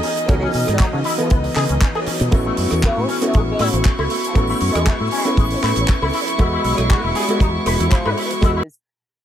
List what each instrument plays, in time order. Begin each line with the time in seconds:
Already playing: reed electric piano E3 B3 F#4 D#5, violin section D#4 D#5
0.03 clean electric guitar C#4, open hi-hat
0.17 closed hi-hat
0.28 fingered electric bass C#2, reed electric piano E3 B3 D#4 F#4, clean electric guitar C#4, kick, closed hi-hat, cowbell
0.43 clean electric guitar C#4
0.54 fingered electric bass B2, clean electric guitar C#4, open hi-hat
0.67 fingered electric bass G#2, cross-stick, closed hi-hat, cowbell
0.79 clean electric guitar D#4, kick, clap, closed hi-hat
0.94 fingered electric bass C#3, clean electric guitar C#4
1.04 clean electric guitar E4, open hi-hat
1.18 reed electric piano E3 B3 B4 D#5, closed hi-hat, cowbell
1.30 fingered electric bass C#2, clean electric guitar B3, kick, closed hi-hat
1.44 open hi-hat
1.55 fingered electric bass C#3, clean electric guitar G#4, cross-stick, clap, open hi-hat, cowbell
1.69 fingered electric bass C#2, clean electric guitar C#4, closed hi-hat
1.81 clean electric guitar C#4, kick, clap, closed hi-hat
1.95 clean electric guitar G#4, cowbell
2.06 clean electric guitar C#4, muted fingered electric bass stroke, open hi-hat
2.20 fingered electric bass B2, closed hi-hat
2.31 fingered electric bass A1, clean electric guitar A3, reed electric piano B3 C#4 E4 F#4, violin section E4 C#6, kick, closed hi-hat, cowbell
2.46 clean electric guitar A3
2.57 fingered electric bass F#2, clean electric guitar A3, open hi-hat
2.71 fingered electric bass E2, cross-stick, closed hi-hat, cowbell
2.83 clean electric guitar B3, kick, clap, closed hi-hat
2.97 fingered electric bass A2, clean electric guitar A3
3.09 clean electric guitar C#4, open hi-hat
3.21 reed electric piano B3 C#4 E4 F#4, closed hi-hat, cowbell
3.34 fingered electric bass A1, clean electric guitar G#3, kick, closed hi-hat
3.59 fingered electric bass A2, clean electric guitar E4, cross-stick, open hi-hat, cowbell
3.73 fingered electric bass A1, clean electric guitar A3, closed hi-hat
3.85 clean electric guitar A3, kick, clap, closed hi-hat
3.99 fingered electric bass C#2, clean electric guitar E4, cowbell
4.10 clean electric guitar A3, open hi-hat
4.24 closed hi-hat
4.35 fingered electric bass A1, clean electric guitar A3, reed electric piano B3 C#4 E4 F#4, kick, closed hi-hat, cowbell
4.50 clean electric guitar A3
4.61 fingered electric bass F#2, clean electric guitar A3, open hi-hat
4.75 fingered electric bass E2, cross-stick, closed hi-hat, cowbell
4.86 clean electric guitar B3, kick, clap, closed hi-hat
5.00 fingered electric bass A2, clean electric guitar A3
5.11 clean electric guitar C#4, open hi-hat
5.25 reed electric piano B3 C#4 E4 B4, closed hi-hat, cowbell
5.37 fingered electric bass A1, clean electric guitar G#3, kick, closed hi-hat
5.50 open hi-hat
5.63 fingered electric bass A2, clean electric guitar E4, cross-stick, clap, open hi-hat, cowbell
5.76 fingered electric bass A1, clean electric guitar A3, closed hi-hat
5.88 clean electric guitar A3, kick, clap, closed hi-hat
6.02 fingered electric bass C#2, clean electric guitar E4, cowbell
6.13 clean electric guitar E4, open hi-hat
6.28 closed hi-hat
6.38 fingered electric bass E2, reed electric piano G#3 B3 F#4 D#5, clean electric guitar E4, kick, closed hi-hat, cowbell
6.53 clean electric guitar E4
6.64 fingered electric bass B1, clean electric guitar E4, open hi-hat
6.78 fingered electric bass B1, cross-stick, closed hi-hat, cowbell
6.90 clean electric guitar F#4, kick, clap, closed hi-hat
7.04 fingered electric bass E1, clean electric guitar E4
7.15 clean electric guitar G#4, open hi-hat
7.28 reed electric piano G#3 B3 F#4 D#5, closed hi-hat, cowbell
7.40 fingered electric bass E2, clean electric guitar D#4, kick, closed hi-hat
7.66 fingered electric bass E1, clean electric guitar B4, cross-stick, open hi-hat, cowbell
7.80 fingered electric bass E2, clean electric guitar E4, closed hi-hat
7.92 clean electric guitar E4, kick, clap, closed hi-hat
8.06 fingered electric bass G#2, clean electric guitar B4, cowbell
8.17 clean electric guitar E4, open hi-hat
8.31 closed hi-hat
8.42 fingered electric bass E2, reed electric piano G#3 B3 F#4 D#5, clean electric guitar E4, kick, closed hi-hat, cowbell
8.57 clean electric guitar E4